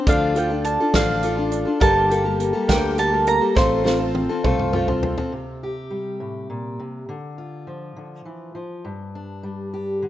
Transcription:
0.07 D2 D3 F3 D4 F4 A4 D5 F5, kick, closed hi-hat
0.35 F3 D4 F4 A4 G5, closed hi-hat
0.50 D4 F4 A4
0.65 D4 A5, closed hi-hat
0.80 D4 F4 A4
0.93 A1 D3 F3 D4 F4 A4 D5 F5, kick, snare, closed hi-hat
1.22 F3 D4 F4 A4, closed hi-hat
1.37 D4 F4 A4
1.51 D4, closed hi-hat
1.65 D4 F4 A4
1.80 G1 G2 D3 G3 A#3 G4 A4 A#4 A5, kick, closed hi-hat
2.10 G3 A#3 G4 A4, closed hi-hat
2.24 G3 A#3 G4 A4
2.40 A#3, closed hi-hat
2.53 G3 A#3 G4 A4
2.68 D2 G2 D3 G3 A#3 G4 A4 A#4 G5, kick, snare, closed hi-hat
2.97 G3 A#3 G4 A4 A5, closed hi-hat
3.12 G3 A#3 G4 A4
3.27 A#3 A#5, closed hi-hat
3.41 G3 A#3 G4 A4
3.55 A1 A3 C4 F4 A4 C5 C6, kick, snare
3.84 A3 C4 F4 A4, snare
3.99 C4 F4 A4
4.15 C4, high tom
4.29 C4 F4 A4
4.44 C2 A3 C4 F4 A4 C5, kick, mid tom
4.59 mid tom
4.73 A3 C4 F4 A4, mid tom
4.87 C4 F4 A4, floor tom
5.03 C4, floor tom
5.17 C4 F4 A4, floor tom
5.32 C3
5.63 G4
5.90 G3
6.20 A2
6.50 A#2
6.79 C3
7.09 D3
7.38 F4
7.67 F3
7.96 D3
8.25 E3
8.55 F3
8.85 G2
9.15 D4
9.43 G3
9.74 G4
10.02 D3

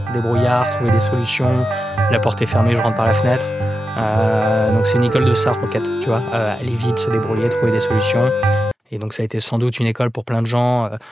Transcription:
Already playing: G2 D3 G3
0.07 tabla na
0.34 D3 D#5, tabla tin, tabla ge
0.61 D5, tabla na
0.84 D5
0.88 G3 C5, tabla na, tabla ge
1.38 G3
1.43 D#5, tabla tin, tabla ge
1.50 D5
1.56 D#5
1.71 D5, tabla na
1.90 G2
1.98 C5, tabla na, tabla ge
2.42 D3
2.52 D#5, tabla tin, tabla ge
2.74 D#5
2.79 D5, tabla na
2.93 G3
3.06 D3 C5, tabla na, tabla ge
3.58 G3, tabla tin, tabla ge
3.87 tabla na
4.01 tabla ke
4.09 G3
4.14 B4, tabla tin, tabla ge
4.42 C5, tabla na
4.60 G2
4.69 B4, tabla tin, tabla ge
4.96 tabla na
5.09 D3 A4, tabla ke
5.22 tabla tin, tabla ge
5.49 G4, tabla na
5.60 G3, tabla ke
5.77 F4, tabla te
6.02 G4, tabla te
6.11 G3
6.30 tabla tin
6.61 G2
6.83 A4, tabla tin
7.10 D3, tabla na
7.24 G4
7.37 B4, tabla te
7.50 tabla te
7.62 G3, tabla ke
7.77 tabla te
7.90 C5, tabla na, tabla ge
8.13 G3
8.17 tabla te
8.43 C5, tabla na, tabla ge
8.62 G2

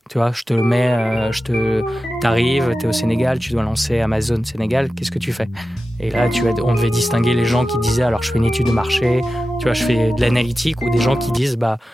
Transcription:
0.58 G4
0.87 A#4
0.99 G4
1.05 F4
1.12 C2 G4
1.17 A#4
1.54 G4
2.04 E4
2.10 F4
2.29 F2
2.70 D#4
3.45 D2
4.42 D2
4.60 F2
5.38 G2
5.57 F2
5.76 A#1, kick, open hi-hat
6.15 G#3 C4 D4 F4
6.35 snare, closed hi-hat
6.74 G#4
6.92 F2, kick, open hi-hat
7.49 E2, snare, closed hi-hat
7.87 A#4, kick, ride
8.07 D#2
8.45 G4
8.65 G4, snare, closed hi-hat
9.03 D#2 F4, open hi-hat
9.22 A#1, kick, open hi-hat
9.63 D#4
9.80 snare, closed hi-hat
10.19 G#3 C4 D4, kick, open hi-hat
10.38 A#1, kick, open hi-hat
10.81 F4
10.97 G#3 C4 D4, snare, closed hi-hat

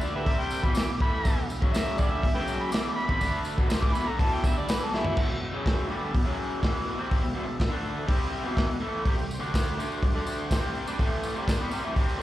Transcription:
Already playing: D3 A3 D4
0.01 B4 D5 E5 G5, tambourine
0.16 G4 B4 E5
0.25 C3 G3 C4 B4 E5 G5, kick, open hi-hat
0.40 G5
0.51 B4 E5 G5, tambourine
0.63 E2 B2 E3 B5, kick
0.75 B4 E5 G5 D6, snare, open hi-hat, tambourine
0.87 E2 B2
0.98 A2 E3 B4 E5 G5 B5, kick
1.02 A3
1.24 E2 B2 B4 E5 G5, kick, open hi-hat, tambourine
1.38 E2 B2
1.50 B4 E5 G5, tambourine
1.61 F#2 C#3 F#3, kick
1.73 E5, snare, open hi-hat, tambourine
1.77 B4 E5 G5
1.98 G2 D3 G3 B4 D5 E5 G5, kick, tambourine
2.11 E5
2.22 E2 B2, kick, open hi-hat
2.27 B4 E5 G5
2.35 F#2 C#3 F#3 B4 E5 G5
2.48 B4 E5 G5, tambourine
2.63 B5
2.70 E2 B2 E3 D6, snare, open hi-hat, tambourine
2.76 B4 E5 A5
2.96 B5
3.02 B4 E5 G5
3.08 C3 G3, kick
3.21 D3 A3 D4, kick, open hi-hat, tambourine
3.27 B4 E5 A5
3.45 B4 E5, tambourine
3.50 G5
3.57 E2 B2, kick
3.69 C3 G3 B4 E5 G5, snare, open hi-hat, tambourine
3.81 A2 E3 D6, kick
3.94 E2 B2 B4 E5 F#5 B5, tambourine
4.05 D3 A3 A#5
4.18 E2 B2 E3 B4 E5 A5, kick, open hi-hat
4.34 G5
4.44 G2 D3 G3 B4 E5 G5, kick, tambourine
4.58 D5
4.68 E2 B2 E3 B4 E5 G5, snare, open hi-hat, tambourine
4.84 A4
4.93 F#2 C#3 E4 B4 E5 G5, snare, tambourine
5.04 E2 B2, floor tom
5.15 E2 B2, kick, crash
5.20 B4 E5 G5
5.29 E2 B2
5.45 B4 E5 G5
5.52 F#2 C#3 F#3
5.66 B4 E5 G5, kick, snare, open hi-hat
5.88 G2 D3 G3
5.94 B4 E5 A5
6.13 E2 B2, kick, open hi-hat
6.18 B4 E5 F#5
6.24 F#2 C#3 F#3
6.40 B4 E5 G5
6.61 E2 B2 E3, kick, snare, open hi-hat
6.66 B4 E5 F#5
6.88 B4 E5 F#5
6.97 C3 G3 C4
7.10 B4 E5 G5, kick, open hi-hat
7.22 E2 B2
7.34 E2 B2 B4 E5 A5
7.46 E2 B2
7.59 B4 E5 G5, kick, snare, open hi-hat
7.70 D3 A3 D4
7.83 B4 E5 G5
8.07 C3 G3 C4 B4 E5 G5, kick, open hi-hat
8.32 B4 E5 G5
8.43 E2 B2 E3
8.56 B4 E5 F#5, kick, snare, open hi-hat
8.69 E2 B2
8.80 A2 E3 A3 B4 E5 G5
9.05 C3 G3 G4 C5 G5, kick, open hi-hat
9.16 C3 G3, tambourine
9.31 G4 C5 G5, tambourine
9.39 D3 A3 D4, tambourine
9.54 G4 C5 G5, kick, snare, open hi-hat, tambourine
9.67 tambourine
9.78 D3 A3 D4 G4 C5 G5, tambourine
9.92 tambourine
10.03 C3 G3 G4 C5 D5, kick, open hi-hat
10.14 D3 A3 D4
10.25 G4 C5 G5, tambourine
10.38 tambourine
10.48 C3 G4 C5 G5, kick, open hi-hat, tambourine
10.52 G3 C4, snare
10.63 tambourine
10.73 G4 C5 G5, tambourine
10.86 G3 D4, tambourine
10.97 A2 E3 A3 G4 C5 G5, kick, open hi-hat
11.22 G4 C5 G5, tambourine
11.35 C3 G3, tambourine
11.46 G3 D4 G4 C5 G5, kick, snare, open hi-hat, tambourine
11.59 E3 B3, tambourine
11.70 C3 G3 G4 C5 G5, tambourine
11.84 A2 E3
11.94 C3 G3 C4 G4 C5, kick, open hi-hat, tambourine
11.99 A5
12.09 tambourine
12.18 D3

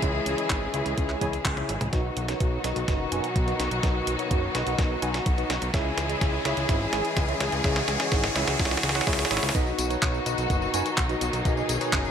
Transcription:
Already playing: C#3 E3 G#3 E4 G#4
0.02 C#2 E4 G#4 C#5 E5, kick, closed hi-hat
0.26 C#2, closed hi-hat
0.38 E4 G#4 C#5 D#5, closed hi-hat
0.50 G#1, kick, clap, closed hi-hat
0.74 C#2 E4 G#4 C#5 E5, closed hi-hat
0.86 C#2, closed hi-hat
0.98 C#2, kick, closed hi-hat
1.09 clap
1.21 C#2 E4 G#4 C#5 G#5, kick, closed hi-hat, high tom
1.33 closed hi-hat
1.45 C#2, kick, clap, closed hi-hat, mid tom
1.57 E4 G#4 C#5 E5, closed hi-hat, mid tom
1.69 G#1, closed hi-hat
1.81 C#2, closed hi-hat, mid tom
1.93 B1 B2 D#3 F#3 D#4 F#4 B4 D#5, kick, snare, closed hi-hat, riser
2.17 B1, closed hi-hat
2.28 D#4 F#4 B4 C#5, snare, closed hi-hat
2.40 B1, kick, closed hi-hat
2.64 B1 D#4 F#4 B4 D#5, snare, closed hi-hat
2.76 B1, closed hi-hat
2.88 F#1, kick, snare, closed hi-hat
3.12 F#1 D#4 F#4 B4 G#5, closed hi-hat
3.24 closed hi-hat
3.36 B1, kick, closed hi-hat
3.48 D#4 F#4 B4 D#5, closed hi-hat
3.60 B1, snare, closed hi-hat
3.71 B1, closed hi-hat
3.83 B1 D#4 F#4 B4 D#5, kick, snare, closed hi-hat
4.07 B1, closed hi-hat
4.19 D#4 F#4 B4 C#5, closed hi-hat
4.31 F#1, kick, closed hi-hat
4.55 B1 D#4 F#4 B4 D#5, snare, closed hi-hat
4.67 B1, closed hi-hat
4.79 B1, kick, snare, closed hi-hat
5.02 B1 D#4 F#4 B4 G#5, closed hi-hat
5.14 snare, closed hi-hat
5.26 B1, kick, closed hi-hat
5.38 D#4 F#4 B4 D#5, closed hi-hat
5.50 B1, snare, closed hi-hat
5.62 B1, closed hi-hat
5.74 C#2 C#3 E3 G#3 E4 G#4 C#5 E5, kick, snare, closed hi-hat
5.98 C#2, snare, closed hi-hat
6.09 E4 G#4 C#5 D#5, closed hi-hat
6.21 C#2, kick, snare, closed hi-hat
6.45 C#2 E4 G#4 C#5 E5, snare, closed hi-hat
6.57 C#2, closed hi-hat
6.69 G#1, kick, snare, closed hi-hat
6.93 G#1 E4 G#4 C#5 G#5, snare, closed hi-hat
7.05 closed hi-hat
7.17 C#2, kick, snare, closed hi-hat
7.28 E4 G#4 C#5 E5, closed hi-hat
7.40 C#2, snare, closed hi-hat
7.52 C#2, closed hi-hat
7.64 C#2 E4 F#4 G#4 C#5 E5, kick, snare, closed hi-hat
7.76 snare, closed hi-hat
7.88 C#2, snare, closed hi-hat
8.00 E4 G#4 C#5 D#5, snare, closed hi-hat
8.12 G#1, kick, snare, closed hi-hat
8.24 snare
8.36 C#2 E4 G#4 C#5 E5, snare, closed hi-hat
8.48 C#2, snare, closed hi-hat
8.60 C#2, kick, snare, closed hi-hat
8.65 snare
8.71 snare
8.77 snare
8.83 C#2, snare, closed hi-hat
8.89 snare
8.95 E4 G#4 C#5 F#5, snare, closed hi-hat
9.01 snare
9.07 C#2 E4 G#4 C#5 E5, kick, snare, closed hi-hat
9.13 snare
9.19 snare, closed hi-hat
9.25 snare
9.31 G#1 E4 G#4 C#5 E5, snare, closed hi-hat
9.37 snare
9.43 C#2, snare, closed hi-hat
9.49 snare
9.55 B1 B2 D#3 F#3 D#4 F#4 B4 D#5, kick, closed hi-hat, tambourine
9.67 tambourine
9.79 B1, closed hi-hat, tambourine
9.90 D#4 F#4 B4 C#5, closed hi-hat, tambourine
10.02 B1, kick, clap, closed hi-hat, tambourine
10.14 tambourine
10.26 B1 D#4 F#4 B4 D#5, closed hi-hat, tambourine
10.38 B1, closed hi-hat, tambourine
10.50 F#1, kick, closed hi-hat, tambourine
10.62 tambourine
10.74 F#1 D#4 F#4 B4 G#5, closed hi-hat, tambourine
10.86 closed hi-hat, tambourine
10.98 B1, kick, clap, closed hi-hat, tambourine
11.09 D#4 F#4 B4 D#5, closed hi-hat, tambourine
11.21 B1, closed hi-hat, tambourine
11.33 B1, closed hi-hat, tambourine
11.45 B1 D#4 F#4 G#4 B4 D#5, kick, closed hi-hat, tambourine
11.57 tambourine
11.69 B1, closed hi-hat, tambourine
11.81 D#4 F#4 B4 C#5, closed hi-hat, tambourine
11.93 F#1, kick, clap, closed hi-hat, tambourine
12.05 tambourine

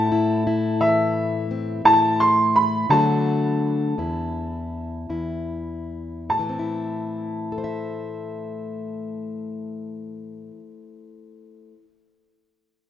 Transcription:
Already playing: A2 E4 A5
0.12 E4
0.47 E4
0.81 E3 E5
1.51 C4
1.85 A2 E4 A5
2.20 C6
2.56 B5
2.89 D3 F#3 A3 D4 F#4 A5
3.98 E2 E4
5.09 E2 E4
6.29 A2 A5
6.39 E3
6.49 C4
6.59 E4
7.52 A4
7.58 C5
7.64 E5

